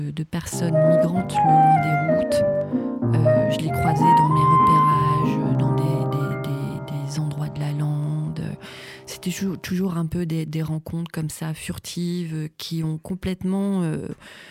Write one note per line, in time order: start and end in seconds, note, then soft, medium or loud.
0.52 0.78 C2 medium
0.73 1.01 D#5 medium
0.83 1.03 F3 soft
0.83 1.03 A#3 soft
0.83 1.04 C4 soft
0.83 1.04 D4 medium
1.15 1.42 G1 medium
1.15 1.21 F5 medium
1.34 1.46 G#5 medium
1.45 1.66 F3 soft
1.45 1.67 A#3 soft
1.45 1.67 C4 soft
1.45 1.67 D4 medium
1.45 1.77 G5 medium
1.76 2.04 G1 medium
1.76 2.10 F5 medium
2.08 2.29 F3 soft
2.08 2.29 A#3 soft
2.08 2.29 C4 soft
2.08 2.29 D4 soft
2.08 2.31 D#5 medium
2.29 2.60 D5 medium
2.39 2.66 G1 medium
2.71 2.91 F3 medium
2.71 2.91 A#3 soft
2.71 2.91 C4 soft
2.71 2.92 D4 medium
3.02 3.29 A#1 medium
3.02 3.29 A#2 medium
3.25 3.53 D#5 medium
3.33 3.54 G#3 soft
3.33 3.54 A#3 soft
3.33 3.54 C4 soft
3.33 3.54 D#4 soft
3.66 3.92 F1 medium
3.66 3.89 F5 medium
3.88 4.03 G#5 medium
3.97 4.17 G#3 soft
3.97 4.17 A#3 soft
3.97 4.18 C4 soft
3.97 4.18 D#4 medium
4.01 4.27 A#5 medium
4.25 4.32 B5 medium
4.29 4.56 F1 medium
4.29 5.24 C6 medium
4.59 4.80 G#3 soft
4.59 4.80 A#3 soft
4.59 4.80 C4 soft
4.59 4.80 D#4 medium
4.91 5.18 F1 medium
5.21 5.42 G#3 medium
5.21 5.43 A#3 soft
5.21 5.43 C4 soft
5.21 5.43 D#4 medium
5.42 9.49 C2 medium
5.48 9.52 C3 medium
5.55 9.56 G3 medium
5.61 9.59 D#4 soft
5.67 9.62 G4 medium
5.86 9.51 C5 soft
5.93 9.55 D#5 soft
6.02 9.59 G5 soft
6.11 9.64 D6 soft
6.21 9.69 F6 soft
6.31 9.74 C7 soft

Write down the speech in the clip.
personnes migrantes le long des routes. Euh, je les croisais dans mes repérages, dans des, des, endroits de la lande. C'était toujours, un peu des, rencontres comme ça, furtives, qui ont complètement euh,